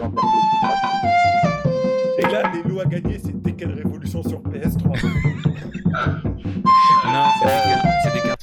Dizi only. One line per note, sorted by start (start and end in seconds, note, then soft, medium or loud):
0.17 0.24 C6 medium
0.23 0.64 A5 medium
0.62 1.06 G5 medium
1.04 1.46 F5 medium
1.45 1.58 D5 medium
1.58 1.67 D5 soft
1.65 2.45 C5 medium
6.66 7.03 C6 medium
7.06 7.40 A5 loud
7.40 7.48 A5 medium
7.47 7.87 G5 loud
7.85 8.06 F5 medium
8.05 8.34 D5 medium